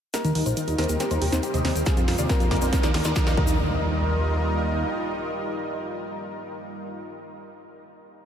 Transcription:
0.14 0.70 A#3 medium
0.14 0.21 G4 medium
0.14 0.70 A#4 medium
0.14 0.21 D#5 medium
0.14 snare soft
0.14 closed hi-hat medium
0.14 riser medium
0.14 shaker medium
0.24 0.32 D#2 medium
0.24 0.31 D#3 medium
0.24 0.32 D#4 medium
0.24 closed hi-hat medium
0.24 shaker soft
0.35 0.43 D#2 loud
0.35 0.43 D#4 medium
0.35 0.45 D#4 medium
0.35 open hi-hat loud
0.46 0.54 A#1 medium
0.46 0.54 D#4 medium
0.46 0.54 C5 medium
0.46 closed hi-hat medium
0.46 shaker medium
0.57 0.63 D#3 medium
0.57 0.65 D#4 medium
0.57 closed hi-hat medium
0.57 shaker medium
0.68 0.75 D#2 medium
0.68 0.75 D#4 medium
0.68 0.77 D#4 medium
0.68 closed hi-hat medium
0.68 shaker soft
0.78 0.86 D#2 loud
0.78 1.34 A#3 medium
0.78 0.86 D#4 medium
0.78 1.35 A#4 medium
0.78 0.86 C5 medium
0.78 snare medium
0.78 open hi-hat medium
0.84 closed hi-hat medium
0.89 0.97 D#2 medium
0.89 0.96 D#3 medium
0.89 0.97 G4 medium
0.89 closed hi-hat medium
0.89 shaker medium
1.00 1.10 C4 medium
1.00 1.08 G4 medium
1.00 snare medium
1.00 closed hi-hat medium
1.00 shaker medium
1.11 1.18 D#2 medium
1.11 1.19 D#4 medium
1.11 1.19 C5 medium
1.11 closed hi-hat medium
1.11 shaker soft
1.22 1.29 D#2 loud
1.22 1.28 C3 medium
1.22 1.29 G4 medium
1.22 open hi-hat loud
1.32 1.40 D#2 medium
1.32 1.42 C4 medium
1.32 1.40 D#4 medium
1.32 1.40 C5 medium
1.32 snare medium
1.32 closed hi-hat medium
1.32 shaker medium
1.43 2.21 G3 medium
1.43 2.21 G4 medium
1.43 1.51 G4 medium
1.43 closed hi-hat medium
1.43 shaker medium
1.54 1.61 D#2 medium
1.54 1.61 C3 medium
1.54 1.62 C5 medium
1.54 1.62 D#5 medium
1.54 closed hi-hat medium
1.54 shaker soft
1.65 1.72 D#2 loud
1.65 1.75 C4 medium
1.65 1.73 G4 medium
1.65 snare medium
1.65 open hi-hat medium
1.75 1.83 D#2 medium
1.75 1.83 G4 medium
1.75 closed hi-hat medium
1.75 shaker medium
1.86 1.93 C3 medium
1.86 1.94 G#4 medium
1.86 1.94 F5 loud
1.86 kick loud
1.86 snare medium
1.86 closed hi-hat medium
1.86 shaker medium
1.97 2.05 F2 medium
1.97 2.07 C4 medium
1.97 2.05 F4 medium
1.97 closed hi-hat medium
1.97 shaker soft
2.08 2.15 F2 loud
2.08 2.16 F4 medium
2.08 snare medium
2.08 open hi-hat loud
2.18 2.26 D#2 medium
2.18 2.25 C3 medium
2.18 2.26 F4 medium
2.18 2.26 D5 medium
2.18 closed hi-hat medium
2.18 shaker medium
2.29 3.37 A#3 medium
2.29 2.39 C4 medium
2.29 2.37 F4 medium
2.29 3.36 A#4 medium
2.29 kick loud
2.29 snare medium
2.29 closed hi-hat medium
2.29 shaker medium
2.40 2.48 F2 medium
2.40 2.48 F4 medium
2.40 closed hi-hat medium
2.40 shaker soft
2.51 2.59 F2 loud
2.51 2.58 C3 medium
2.51 2.59 A#4 medium
2.51 2.59 D5 medium
2.51 kick medium
2.51 snare medium
2.51 open hi-hat medium
2.56 closed hi-hat medium
2.62 2.69 F2 medium
2.62 2.72 C4 medium
2.62 2.70 A#4 medium
2.62 closed hi-hat medium
2.62 shaker medium
2.72 2.80 A#4 medium
2.72 kick loud
2.72 snare medium
2.72 closed hi-hat medium
2.72 shaker medium
2.83 2.91 D#2 medium
2.83 2.90 D#3 medium
2.83 2.91 A#4 medium
2.83 2.91 D5 medium
2.83 snare medium
2.83 closed hi-hat medium
2.83 shaker soft
2.94 3.02 D#2 loud
2.94 3.04 D#4 medium
2.94 3.02 A#4 medium
2.94 snare loud
2.94 open hi-hat loud
3.04 3.13 D#2 medium
3.04 3.13 A#4 medium
3.04 3.13 D5 medium
3.04 snare medium
3.04 closed hi-hat medium
3.04 shaker medium
3.16 3.22 D#3 medium
3.16 3.24 A#4 medium
3.16 kick loud
3.16 snare loud
3.16 closed hi-hat medium
3.16 shaker medium
3.27 3.34 D#2 medium
3.27 3.36 D#4 medium
3.27 3.34 D5 medium
3.27 3.34 F5 medium
3.27 snare medium
3.27 closed hi-hat medium
3.27 shaker soft
3.37 4.85 D#2 loud
3.37 3.78 D#3 medium
3.37 6.99 G3 medium
3.37 6.99 D#4 medium
3.37 6.99 F4 medium
3.37 6.99 A#4 medium
3.37 6.99 D#5 loud
3.37 kick loud
3.37 impact medium
3.47 shaker medium

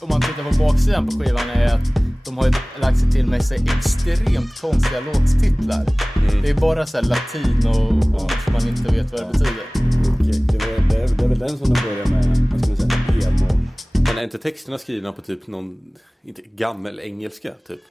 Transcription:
0.10 0.18 E1 medium
0.10 shaker soft
0.23 clap loud
0.23 shaker soft
0.51 0.88 E1 loud
0.51 shaker medium
0.69 shaker soft
0.81 shaker soft
0.97 1.26 D2 medium
1.11 shaker medium
1.26 1.44 E1 medium
1.26 kick loud
1.26 shaker soft
1.39 clap medium
1.39 shaker soft
1.55 1.89 E1 medium
1.67 kick loud
1.67 shaker medium
1.85 shaker soft
1.96 2.07 E1 medium
1.96 kick loud
1.96 shaker soft
2.25 shaker medium
2.41 2.49 E1 medium
2.41 shaker soft
2.54 clap loud
2.54 shaker soft
2.83 3.19 E1 loud
2.83 kick medium
2.83 shaker medium
2.99 shaker soft
3.11 shaker soft
3.27 3.36 E1 medium
3.40 kick loud
3.40 shaker medium
3.57 3.74 E1 medium
3.57 shaker soft
3.69 clap medium
3.69 shaker soft
3.86 4.20 E1 medium
3.86 kick loud
3.99 shaker medium
4.15 shaker soft
4.27 4.38 E1 medium
4.27 kick loud
4.27 shaker soft
4.56 shaker medium
4.73 4.81 E1 medium
4.73 shaker soft
4.84 clap medium
4.84 shaker soft
5.14 5.50 E1 loud
5.14 shaker medium
5.31 shaker soft
5.43 shaker soft
5.59 5.88 D2 medium
5.72 shaker medium
5.88 6.05 E1 medium
5.88 kick loud
5.88 shaker soft
6.00 clap medium
6.00 shaker soft
6.16 6.51 E1 medium
6.29 kick loud
6.29 shaker medium
6.46 shaker soft
6.57 6.69 E1 medium
6.57 kick loud
6.57 shaker soft
6.87 shaker medium
7.03 7.11 E1 medium
7.03 shaker soft
7.15 clap medium
7.15 shaker soft
7.44 7.81 E1 loud
7.44 kick medium
7.44 shaker medium
7.61 shaker soft
7.74 shaker soft
7.90 8.19 D2 medium
8.02 kick loud
8.02 shaker medium
8.19 8.36 E1 medium
8.19 shaker soft
8.30 clap medium
8.30 shaker soft
8.47 8.82 E1 medium
8.47 kick loud
8.60 shaker medium
8.76 shaker soft
8.89 9.00 E1 medium
8.89 kick loud
8.89 shaker soft
9.17 shaker medium
9.34 9.42 E1 loud
9.34 shaker soft
9.46 clap medium
9.46 shaker soft
9.75 10.12 E1 loud
9.75 shaker medium
9.92 shaker soft
10.04 shaker soft
10.20 10.49 D2 medium
10.33 shaker medium
10.49 10.67 E1 medium
10.49 kick loud
10.49 shaker soft
10.61 clap medium
10.61 shaker soft
10.78 11.13 E1 medium
10.90 kick medium
10.90 shaker medium
11.07 shaker soft
11.19 11.30 E1 loud
11.19 kick loud
11.19 shaker soft
11.48 shaker medium
11.64 11.73 E1 medium
11.64 shaker soft
11.76 clap loud
11.76 shaker soft
12.05 12.42 E1 loud
12.05 kick medium
12.05 shaker medium
12.22 shaker soft
12.35 shaker soft
12.51 12.59 E1 medium
12.63 kick medium
12.63 shaker medium
12.79 12.97 E1 medium
12.79 shaker soft
12.91 clap medium
12.91 shaker soft
13.09 13.43 E1 medium
13.09 kick loud
13.21 shaker medium
13.38 shaker soft
13.50 13.61 E1 medium
13.50 kick loud
13.50 shaker soft
13.78 shaker medium
13.95 14.03 E1 medium
13.95 shaker soft
14.07 clap loud
14.07 shaker soft

